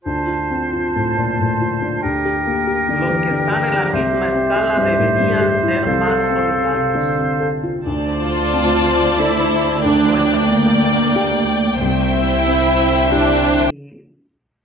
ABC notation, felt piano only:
X:1
M:3/4
L:1/8
Q:1/4=92
K:Dm
V:1 name="Felt piano"
(3D,, F C (3F A,, B,, (3A,, F D | (3D,, G B, (3G D, E, (3D, G D | (3C,, G C (3G G,, A,, (3G,, G E | (3C,, A C (3A C, D, (3C, A F |
D,,2 C2 [DA]2 | D,,2 B,2 [DG]2 | C,,2 C2 [EG]2 |]